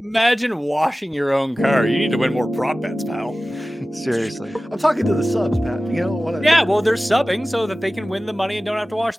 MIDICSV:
0, 0, Header, 1, 3, 480
1, 0, Start_track
1, 0, Tempo, 983607
1, 777, Time_signature, 4, 2, 24, 8
1, 4449, End_track
2, 0, Start_track
2, 0, Title_t, "Synth keys"
2, 0, Program_c, 0, 88
2, 766, Note_on_c, 0, 51, 70
2, 771, Note_on_c, 0, 56, 64
2, 776, Note_on_c, 0, 58, 62
2, 780, Note_on_c, 0, 61, 65
2, 786, Note_on_c, 0, 65, 72
2, 862, Control_c, 0, 64, 127
2, 2432, Note_off_c, 0, 51, 0
2, 2435, Note_off_c, 0, 56, 0
2, 2437, Note_off_c, 0, 58, 0
2, 2439, Note_off_c, 0, 61, 0
2, 2442, Note_off_c, 0, 65, 0
2, 2448, Note_on_c, 0, 44, 68
2, 2452, Note_on_c, 0, 58, 62
2, 2457, Note_on_c, 0, 60, 65
2, 2461, Note_on_c, 0, 63, 59
2, 2464, Control_c, 0, 64, 0
2, 2466, Note_on_c, 0, 65, 74
2, 2548, Control_c, 0, 64, 127
2, 4353, Note_off_c, 0, 44, 0
2, 4355, Note_off_c, 0, 58, 0
2, 4357, Note_off_c, 0, 60, 0
2, 4360, Note_off_c, 0, 63, 0
2, 4362, Note_off_c, 0, 65, 0
2, 4382, Control_c, 0, 64, 0
2, 4449, End_track
3, 0, Start_track
3, 0, Title_t, "Drums"
3, 1262, Note_on_c, 9, 37, 88
3, 1310, Note_off_c, 9, 37, 0
3, 2221, Note_on_c, 9, 37, 109
3, 2270, Note_off_c, 9, 37, 0
3, 2696, Note_on_c, 9, 36, 113
3, 2745, Note_off_c, 9, 36, 0
3, 3181, Note_on_c, 9, 37, 91
3, 3230, Note_off_c, 9, 37, 0
3, 4449, End_track
0, 0, End_of_file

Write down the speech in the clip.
Imagine washing your own car. You need to win more prop bets, pal. Seriously, I'm talking to the subs, Pat. You know, wanna... yeah. Well, they're subbing so that they can win the money and don't have to wash